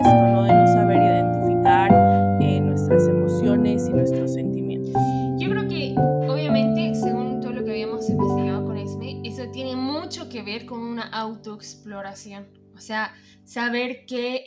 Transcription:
0.05 A#2 D5 G5
0.49 F3 F5
0.95 D4 F5
1.42 F4
1.65 G5
1.90 G2 B4 F5
2.40 D3
2.90 F3 B4
3.43 B3
3.92 C3 E4 C5
4.44 G3
4.95 C3 G5
5.46 G3
5.97 D3 C5 F#5
6.49 A3 E5
7.02 F#4 F#5
7.59 A4
8.08 G2
8.13 D3
8.17 B3 B5
8.21 G4 D5
8.29 F#5

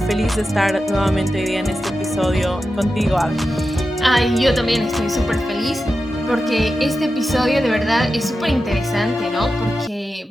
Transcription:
Already playing: D#4 F#4 F#5, impact
0.00 G#1 G#2
0.23 G#1 G#2 C#4 F4 D#5 F5, taiko
0.46 G#1 G#2 B3 D#4 D#5
0.94 G#1 G#2 D#5, taiko
1.18 G#1 G#2 D#5
1.64 G#1 G#2 C#4 F4 D#5 F5, taiko
1.88 G#1 G#2 B3 D#4 D#5
2.12 G#1 G#2 D#5
2.34 G#1 G#2 G#3 B3 B4 D#5, taiko
2.82 G#1 G#2 D#5
3.05 D#2 D#3 A#3 D#4 D#5, taiko
3.28 D#2 D#5
3.75 D#2 D#4 F#4 D#5 F#5, taiko
3.99 D#2 D#5
4.46 D#2 C#4 F4 D#5 F5, taiko
4.70 D#2 D#5
4.93 D#2 D#5
5.16 D#2 D#5, taiko
5.64 D#2 D#5
5.86 D#2 A#3 D#4 D#5, taiko
6.11 D#2 D#5
6.58 D#2 D#5, taiko
6.81 D#2 D#5
7.29 D#2 A#3 D#4 D#5, taiko
7.53 D#2 D#5
7.76 D#2 D#5
7.99 D#2 F#3 A#3 A#4 D#5, taiko mid
8.24 taiko high
8.47 D#2 D#5, taiko low
8.69 A#1 A#2 D4 F4 D5 F5, taiko
8.94 A#1 A#2 D5
9.41 A#1 A#2 D5, taiko
9.64 A#1 A#2 D5

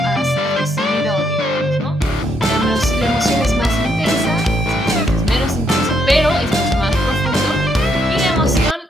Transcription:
Already playing: F2 C3 F5
0.17 F2 C3 D5
0.36 G2 D3 G3
0.56 G2 D3 C5
0.77 G2 D3 G3 D5
0.98 G2 D3
1.18 G2 D3
1.39 G2 D3 G3
1.47 C5
1.59 G2 D3
1.80 G2 D3
2.01 D1 D2 A2 D3, kick, open hi-hat
2.22 D1 D2 A2
2.41 D1 D2 A2 D3 A4, snare, open hi-hat
2.63 D1 D2 A2 C5
2.74 snare
2.83 D1 D2 A2 D5, kick, open hi-hat
3.02 D1 D2 A2 D3 F5
3.22 D1 D2 A2 F5, snare, open hi-hat
3.42 D1 D2 D5, kick
3.46 A2
3.63 A1 A2 E3 A3 E5, kick, open hi-hat
3.85 A1 A2 E3 G5
4.04 A1 A2 E3 A3 E5, snare, open hi-hat
4.24 A1 A2 E3 G5
4.37 snare
4.45 A1 A2 E3 G5, kick, open hi-hat
4.66 A1 A2 E3 A3
4.86 A1 A2 E3, snare, open hi-hat
5.08 A1 A2 E3, kick
5.28 F1 F2 C3 F3, kick, open hi-hat
5.48 F1 F2 C3
5.67 F1 F2 C3 F3 A4, snare, open hi-hat
5.89 F1 F2 C3 C5
6.10 F1 F2 C3 D5, kick, open hi-hat
6.30 F1 F2 C3 F3 F5
6.50 F1 F2 C3 F5, snare, open hi-hat
6.71 F1 F2 C3, kick
6.83 D5
6.91 G1 G2 D3 G3, kick, open hi-hat
6.95 C5
7.11 G1 G2 D3
7.26 A#4
7.32 G1 G2 D3 G3 C5, snare, open hi-hat
7.54 G1 G2 D3
7.67 D5
7.75 C2 C3 G3 C4 E5, kick, open hi-hat
7.93 C2 C3 G3 C4
8.15 C2 C3 G3, snare
8.26 high tom
8.36 C#2 C3 G3, mid tom
8.46 floor tom
8.57 D1 D2 A2 D3, kick, crash

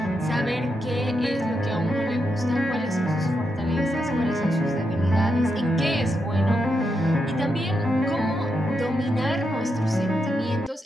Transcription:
0.04 F#3
0.19 D#3
0.37 C#3
0.53 B2
0.70 A2
0.87 G#2
1.07 B3
1.24 C#4
1.40 A3
1.56 G#2
1.73 E3
1.90 C#4
2.06 B3
2.23 G#2
2.39 B3
2.56 C#4
2.73 A3
2.88 F#3
3.05 D#3
3.23 B2
3.40 G#2
3.58 E2
3.77 C#4
3.93 D#4
4.11 B3
4.26 G#3
4.43 E3
4.60 C#3
4.77 A2
4.94 F#2
5.11 A3
5.28 B3
5.46 G#3
5.61 E3
5.79 C#3
5.95 A2
6.12 G#2
6.29 G2
6.47 A#3
6.64 C4
6.81 G#3
6.97 E3
7.14 C#3
7.33 C3
7.48 A#2
7.66 G#2
7.84 C4
8.02 C#4
8.19 A3
8.36 G#2
8.53 D#3
8.69 C#4
8.87 C4
9.05 A2
9.24 C#4
9.42 D#4
9.59 B3
9.75 A2
9.93 F#3
10.09 D#4
10.27 C#4
10.44 G#2
10.63 C4

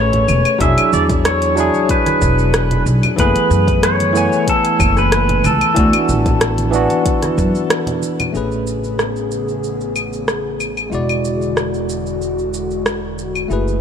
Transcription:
Already playing: A1 A3 C#4 G#4 B4 C#5
0.13 closed hi-hat, muted conga, low conga
0.28 E1, high conga, claves, shaker
0.45 closed hi-hat, claves, shaker
0.58 E1 F#3 D4 E4 E5, kick, closed hi-hat, shaker
0.63 G#4
0.77 closed hi-hat, muted conga, claves, shaker
0.93 E2 D5, high conga, shaker
1.09 kick, closed hi-hat, low conga, shaker
1.25 C#5, cross-stick, closed hi-hat, shaker
1.42 closed hi-hat, shaker
1.55 F#3 D4 E4, shaker
1.60 G#4
1.74 muted conga, shaker
1.89 B4, kick, closed hi-hat, shaker
2.06 cross-stick, closed hi-hat, high conga, shaker
2.22 E1, kick, shaker
2.39 shaker
2.54 cross-stick, closed hi-hat, shaker
2.71 closed hi-hat, low conga
2.86 B1, muted conga, shaker
3.03 closed hi-hat, low conga, claves, shaker
3.16 F#1 E3 A3 B3 B4, kick, closed hi-hat, shaker
3.21 G#4
3.36 closed hi-hat, muted conga, shaker
3.50 F#2, shaker
3.67 kick, closed hi-hat, shaker
3.83 C#5, cross-stick, closed hi-hat, shaker
4.00 closed hi-hat, high conga, shaker
4.13 E3 A3 B3, shaker
4.17 G#5
4.32 muted conga, shaker
4.47 A4, kick, closed hi-hat, shaker
4.65 closed hi-hat, shaker
4.80 F#1, kick, muted conga, claves, shaker
4.97 B4, cross-stick, shaker
5.12 cross-stick, closed hi-hat, shaker
5.29 closed hi-hat, muted conga, low conga
5.44 C#2 A4, high conga, claves, shaker
5.61 closed hi-hat, claves, shaker
5.74 D2 E3 B3 D4, kick, closed hi-hat, shaker
5.79 F#4
5.93 closed hi-hat, muted conga, claves, shaker
6.09 A1, high conga, shaker
6.26 kick, closed hi-hat, low conga, shaker
6.41 cross-stick, closed hi-hat, shaker
6.58 closed hi-hat, high conga, shaker
6.71 E3 B3 D4, shaker
6.76 F#4
6.90 closed hi-hat, muted conga, shaker
7.06 kick, closed hi-hat, shaker
7.23 cross-stick, closed hi-hat, high conga, shaker
7.38 F#2, kick, muted conga, shaker
7.55 shaker
7.70 cross-stick, closed hi-hat, shaker
7.87 closed hi-hat, low conga, shaker
8.03 muted conga, shaker
8.20 closed hi-hat, low conga, claves, shaker
8.32 A1 C#3 A3 B3 C#4 G#4, shaker
8.37 B4
8.52 shaker
8.67 shaker
8.84 shaker
8.99 cross-stick, shaker
9.16 shaker
9.31 shaker
9.49 shaker
9.64 shaker
9.81 shaker
9.96 claves, shaker
10.13 shaker
10.28 cross-stick, shaker
10.60 claves, shaker
10.77 claves, shaker
10.90 E1 D3 G#3 E4 F#4, shaker
10.95 D5
11.09 claves, shaker
11.25 shaker
11.42 shaker
11.57 cross-stick, shaker
11.74 shaker
11.89 shaker
12.06 shaker
12.22 shaker
12.39 shaker
12.54 shaker
12.71 shaker
12.86 cross-stick, shaker
13.19 shaker
13.35 claves, shaker
13.48 F#1 E3 A3 B3 E4 G#4, shaker
13.53 B4
13.68 shaker

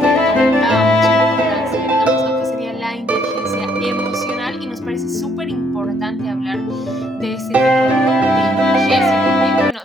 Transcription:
Already playing: C4 E4 A4
0.00 E2 D4 E4 A4 C5 D5 E5 A5
0.16 E4 E5
0.35 C4 E4 A4 C5 E5 A5
0.52 D4 E4 C5 D5 A5
0.68 A2 E4 A4 C5 E5 A5
1.02 C4 E4 A4 C5 E5 A5
1.20 E4 C5 A5
1.37 E2 E4 A4 C5 E5 A5
1.72 C4 E4 A4 C5 E5 A5
1.89 E4 C5 A5
2.05 C3 C5 E5
2.40 E4
2.73 G3
3.09 E4 A4 D5
3.15 D5
3.24 D5
3.31 D5
3.37 D5
3.44 G2 D5
3.53 D5
3.60 D5
3.68 D5
3.75 E4 D5
3.84 D5
3.91 D5
3.99 D5
4.06 D5
4.13 G3 D5
4.21 D5
4.29 D5
4.46 E4
4.82 F2
5.14 A3
5.49 C3
5.83 A3
6.19 C3
6.54 A3 A4
6.70 C5
6.86 C3 D5
7.02 E5
7.20 A3 E5
7.54 C3 E4 G4 C5 E5 G5
7.58 C4 C5
7.87 C4 E4 G4 C5 D5 E5 G5
7.92 D4
8.07 E4 C5 E5 G5
8.21 G2 E4 G4 C5 E5 G5
8.56 C4 E4 G4 C5 E5 G5
8.74 E4 G4 C5 G5
8.89 G2 E4 G4 C5 E5 G5
9.24 C4 E4 G4 C5 E5 G5
9.41 E4 C5 G5
9.58 G2 D4 E4 G4 C5 D5 E5 G5

